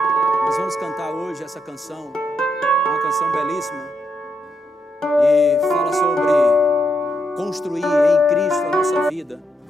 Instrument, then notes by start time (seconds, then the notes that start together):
santur
Already playing: C#5
0.04 A4
0.09 A4
0.16 A4
0.23 A4
0.28 A4
0.33 A4
0.47 A4
2.15 A4
2.39 C5
2.62 C#5
2.85 A4
3.34 A4
5.02 D4
5.63 F#4
5.70 F4
5.92 F#4
6.17 D4
7.83 D4
8.50 F4
8.73 F#4
8.96 D4